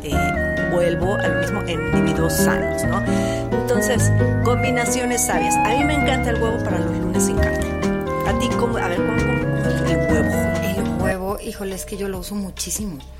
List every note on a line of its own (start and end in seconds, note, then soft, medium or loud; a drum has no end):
0.11 0.33 D#2 medium
0.11 1.00 D#3 soft
0.11 0.53 F#3 medium
0.11 0.53 C#4 soft
0.11 0.54 F4 medium
0.11 0.38 F5 loud
0.34 0.98 D#2 medium
0.34 0.80 D#5 medium
0.57 1.02 F#3 medium
0.57 1.02 C#4 medium
0.57 1.02 F4 medium
0.81 1.01 C#5 medium
1.01 1.93 A#1 medium
1.01 1.90 A#2 medium
1.01 1.49 C#5 medium
1.25 1.89 F#3 medium
1.25 1.90 C#4 medium
1.25 1.90 F4 medium
1.48 1.70 A#4 medium
1.72 2.19 A#4 medium
1.92 2.14 D#2 medium
1.92 2.81 D#3 medium
1.92 2.34 G3 medium
1.92 2.34 C#4 medium
1.92 2.35 E4 medium
2.15 2.79 D#2 loud
2.15 2.63 C#5 medium
2.38 2.83 G3 medium
2.38 2.83 C#4 medium
2.38 2.84 E4 medium
2.62 2.86 E5 medium
2.83 3.74 A#1 medium
2.83 3.72 A#2 medium
2.83 3.08 D#5 medium
3.06 3.48 G3 medium
3.06 3.48 C#4 medium
3.06 3.48 E4 medium
3.06 3.52 E5 medium
3.51 4.16 B3 medium
3.51 4.16 F#4 medium
3.51 4.16 A#4 medium
3.74 3.95 G#1 medium
3.74 4.63 G#3 medium
3.74 3.95 D#5 medium
3.96 4.60 G#1 medium
3.96 4.45 D#5 medium
4.19 4.84 B3 medium
4.19 4.84 F#4 medium
4.19 4.84 A#4 medium
4.43 4.90 F5 medium
4.64 5.55 D#2 medium
4.64 5.53 D#3 medium
4.86 5.29 B3 medium
4.86 5.29 F#4 medium
4.86 5.29 A#4 medium
4.86 5.33 F#5 loud
5.33 5.97 F3 medium
5.33 5.97 B3 medium
5.33 5.97 D#4 medium
5.33 5.82 G#5 loud
5.55 5.76 C#2 medium
5.55 6.44 C#3 medium
5.78 6.42 C#2 medium
5.78 6.25 F5 medium
6.00 6.65 F3 medium
6.00 6.65 B3 medium
6.00 6.66 D#4 medium
6.27 6.89 C#5 medium
6.46 7.38 G#1 medium
6.46 7.35 G#2 medium
6.69 7.11 F3 medium
6.69 7.11 B3 medium
6.69 7.11 D#4 medium
7.14 7.79 G3 medium
7.14 7.79 C4 medium
7.14 7.79 F4 medium
7.37 7.58 D#2 medium
7.37 8.25 D#3 medium
7.37 7.63 D#5 medium
7.37 kick medium
7.37 closed hi-hat soft
7.59 8.24 D#2 medium
7.59 8.08 D5 medium
7.59 closed hi-hat soft
7.82 8.46 G3 medium
7.82 8.47 C4 medium
7.82 8.47 F4 medium
7.82 cross-stick medium
7.82 closed hi-hat soft
8.05 8.28 C5 medium
8.05 kick soft
8.05 closed hi-hat soft
8.28 9.18 A#1 medium
8.28 9.16 A#2 medium
8.28 8.71 C5 medium
8.28 kick medium
8.28 closed hi-hat soft
8.50 8.92 G3 medium
8.50 8.92 C4 medium
8.50 8.93 F4 medium
8.50 cross-stick medium
8.50 closed hi-hat soft
8.73 8.95 A#4 medium
8.73 closed hi-hat soft
8.96 9.60 E3 medium
8.96 9.60 B3 medium
8.96 9.61 D#4 medium
8.96 9.44 A#4 medium
8.96 kick soft
8.96 closed hi-hat soft
9.18 9.40 C#2 medium
9.18 10.07 C#3 soft
9.18 kick medium
9.18 cross-stick medium
9.18 closed hi-hat soft
9.41 10.05 C#2 medium
9.41 9.89 C#5 medium
9.41 closed hi-hat soft
9.63 10.07 E3 medium
9.63 10.07 B3 medium
9.63 10.08 D#4 medium
9.63 closed hi-hat soft
9.86 10.13 E5 medium
9.86 kick soft
9.86 cross-stick medium
9.86 closed hi-hat soft
10.08 10.97 F#2 medium
10.08 11.00 F#2 medium
10.08 10.28 E3 medium
10.08 10.28 A#3 medium
10.08 10.28 D#4 medium
10.08 10.36 D#5 medium
10.08 kick medium
10.08 closed hi-hat soft
10.32 10.74 E3 medium
10.32 10.74 A#3 medium
10.32 10.78 E5 medium
10.32 closed hi-hat soft
10.54 cross-stick soft
10.54 closed hi-hat soft
10.77 11.12 D#3 medium
10.77 11.12 A#3 medium
10.77 11.12 C#4 medium
10.77 kick soft
10.77 closed hi-hat soft
10.99 11.12 B1 medium
10.99 11.12 B2 medium
10.99 11.12 D#5 medium
10.99 kick medium
10.99 closed hi-hat soft